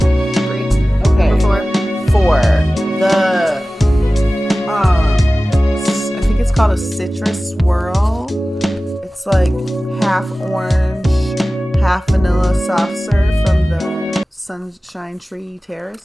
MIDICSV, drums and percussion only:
0, 0, Header, 1, 2, 480
1, 0, Start_track
1, 0, Tempo, 689655
1, 730, Time_signature, 4, 2, 24, 8
1, 9905, End_track
2, 0, Start_track
2, 0, Title_t, "Drums"
2, 4, Note_on_c, 9, 42, 52
2, 4, Note_on_c, 9, 82, 53
2, 11, Note_on_c, 9, 36, 100
2, 74, Note_off_c, 9, 42, 0
2, 74, Note_off_c, 9, 82, 0
2, 81, Note_off_c, 9, 36, 0
2, 234, Note_on_c, 9, 42, 86
2, 253, Note_on_c, 9, 38, 120
2, 304, Note_off_c, 9, 42, 0
2, 323, Note_off_c, 9, 38, 0
2, 491, Note_on_c, 9, 82, 57
2, 560, Note_off_c, 9, 82, 0
2, 729, Note_on_c, 9, 42, 102
2, 731, Note_on_c, 9, 36, 118
2, 799, Note_off_c, 9, 42, 0
2, 801, Note_off_c, 9, 36, 0
2, 976, Note_on_c, 9, 42, 50
2, 976, Note_on_c, 9, 82, 50
2, 1045, Note_off_c, 9, 42, 0
2, 1045, Note_off_c, 9, 82, 0
2, 1213, Note_on_c, 9, 42, 74
2, 1215, Note_on_c, 9, 38, 118
2, 1283, Note_off_c, 9, 42, 0
2, 1284, Note_off_c, 9, 38, 0
2, 1448, Note_on_c, 9, 36, 109
2, 1452, Note_on_c, 9, 82, 51
2, 1518, Note_off_c, 9, 36, 0
2, 1522, Note_off_c, 9, 82, 0
2, 1692, Note_on_c, 9, 42, 97
2, 1693, Note_on_c, 9, 36, 95
2, 1762, Note_off_c, 9, 36, 0
2, 1762, Note_off_c, 9, 42, 0
2, 1925, Note_on_c, 9, 42, 54
2, 1925, Note_on_c, 9, 82, 54
2, 1995, Note_off_c, 9, 42, 0
2, 1995, Note_off_c, 9, 82, 0
2, 2155, Note_on_c, 9, 42, 83
2, 2173, Note_on_c, 9, 38, 122
2, 2224, Note_off_c, 9, 42, 0
2, 2243, Note_off_c, 9, 38, 0
2, 2321, Note_on_c, 9, 38, 37
2, 2391, Note_off_c, 9, 38, 0
2, 2412, Note_on_c, 9, 82, 57
2, 2481, Note_off_c, 9, 82, 0
2, 2650, Note_on_c, 9, 42, 100
2, 2651, Note_on_c, 9, 36, 113
2, 2719, Note_off_c, 9, 42, 0
2, 2721, Note_off_c, 9, 36, 0
2, 2895, Note_on_c, 9, 42, 47
2, 2895, Note_on_c, 9, 82, 49
2, 2965, Note_off_c, 9, 42, 0
2, 2965, Note_off_c, 9, 82, 0
2, 3132, Note_on_c, 9, 42, 71
2, 3134, Note_on_c, 9, 38, 126
2, 3202, Note_off_c, 9, 42, 0
2, 3204, Note_off_c, 9, 38, 0
2, 3368, Note_on_c, 9, 36, 105
2, 3371, Note_on_c, 9, 82, 49
2, 3437, Note_off_c, 9, 36, 0
2, 3441, Note_off_c, 9, 82, 0
2, 3609, Note_on_c, 9, 42, 96
2, 3612, Note_on_c, 9, 36, 96
2, 3679, Note_off_c, 9, 42, 0
2, 3681, Note_off_c, 9, 36, 0
2, 3844, Note_on_c, 9, 42, 52
2, 3844, Note_on_c, 9, 82, 53
2, 3851, Note_on_c, 9, 36, 102
2, 3914, Note_off_c, 9, 42, 0
2, 3914, Note_off_c, 9, 82, 0
2, 3920, Note_off_c, 9, 36, 0
2, 4073, Note_on_c, 9, 42, 82
2, 4092, Note_on_c, 9, 38, 116
2, 4143, Note_off_c, 9, 42, 0
2, 4162, Note_off_c, 9, 38, 0
2, 4330, Note_on_c, 9, 82, 56
2, 4333, Note_on_c, 9, 38, 37
2, 4400, Note_off_c, 9, 82, 0
2, 4402, Note_off_c, 9, 38, 0
2, 4568, Note_on_c, 9, 42, 93
2, 4570, Note_on_c, 9, 36, 111
2, 4638, Note_off_c, 9, 42, 0
2, 4640, Note_off_c, 9, 36, 0
2, 4814, Note_on_c, 9, 42, 47
2, 4883, Note_off_c, 9, 42, 0
2, 5051, Note_on_c, 9, 42, 70
2, 5053, Note_on_c, 9, 38, 114
2, 5120, Note_off_c, 9, 42, 0
2, 5122, Note_off_c, 9, 38, 0
2, 5287, Note_on_c, 9, 36, 100
2, 5357, Note_off_c, 9, 36, 0
2, 5530, Note_on_c, 9, 42, 91
2, 5532, Note_on_c, 9, 36, 88
2, 5600, Note_off_c, 9, 42, 0
2, 5601, Note_off_c, 9, 36, 0
2, 5765, Note_on_c, 9, 42, 50
2, 5834, Note_off_c, 9, 42, 0
2, 5993, Note_on_c, 9, 42, 77
2, 6012, Note_on_c, 9, 38, 109
2, 6062, Note_off_c, 9, 42, 0
2, 6081, Note_off_c, 9, 38, 0
2, 6489, Note_on_c, 9, 42, 94
2, 6491, Note_on_c, 9, 36, 108
2, 6558, Note_off_c, 9, 42, 0
2, 6560, Note_off_c, 9, 36, 0
2, 6734, Note_on_c, 9, 42, 46
2, 6804, Note_off_c, 9, 42, 0
2, 6973, Note_on_c, 9, 42, 71
2, 6974, Note_on_c, 9, 38, 116
2, 7042, Note_off_c, 9, 42, 0
2, 7044, Note_off_c, 9, 38, 0
2, 7451, Note_on_c, 9, 42, 92
2, 7452, Note_on_c, 9, 36, 91
2, 7520, Note_off_c, 9, 42, 0
2, 7522, Note_off_c, 9, 36, 0
2, 7686, Note_on_c, 9, 42, 49
2, 7692, Note_on_c, 9, 36, 93
2, 7756, Note_off_c, 9, 42, 0
2, 7761, Note_off_c, 9, 36, 0
2, 7915, Note_on_c, 9, 42, 76
2, 7934, Note_on_c, 9, 38, 112
2, 7984, Note_off_c, 9, 42, 0
2, 8003, Note_off_c, 9, 38, 0
2, 8173, Note_on_c, 9, 36, 88
2, 8242, Note_off_c, 9, 36, 0
2, 8410, Note_on_c, 9, 42, 96
2, 8411, Note_on_c, 9, 36, 110
2, 8479, Note_off_c, 9, 42, 0
2, 8481, Note_off_c, 9, 36, 0
2, 8655, Note_on_c, 9, 42, 48
2, 8725, Note_off_c, 9, 42, 0
2, 8893, Note_on_c, 9, 42, 71
2, 8895, Note_on_c, 9, 38, 116
2, 8963, Note_off_c, 9, 42, 0
2, 8965, Note_off_c, 9, 38, 0
2, 9128, Note_on_c, 9, 36, 98
2, 9198, Note_off_c, 9, 36, 0
2, 9371, Note_on_c, 9, 42, 90
2, 9372, Note_on_c, 9, 36, 93
2, 9441, Note_off_c, 9, 42, 0
2, 9442, Note_off_c, 9, 36, 0
2, 9606, Note_on_c, 9, 42, 49
2, 9676, Note_off_c, 9, 42, 0
2, 9835, Note_on_c, 9, 42, 78
2, 9854, Note_on_c, 9, 38, 107
2, 9905, Note_off_c, 9, 38, 0
2, 9905, Note_off_c, 9, 42, 0
2, 9905, End_track
0, 0, End_of_file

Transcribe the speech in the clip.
Brie. Okay. Number four. Four. The um I think it's called a citrus swirl. It's like half orange, half vanilla soft serve from the Sunshine Tree Terrace.